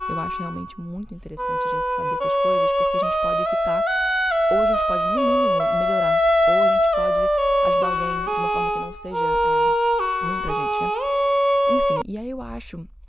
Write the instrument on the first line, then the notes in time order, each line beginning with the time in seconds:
cor anglais
Already playing: F#4
1.39 B4
2.20 C#5
3.03 D#5
3.46 E5
3.87 F#5
4.31 E5
4.74 D#5
5.17 C#5
5.60 E5
6.93 D5
7.38 C#5
7.83 F#4
8.27 G#4
9.13 A#4
10.00 F#4
10.49 G#4
11.01 C#5
11.97 A#4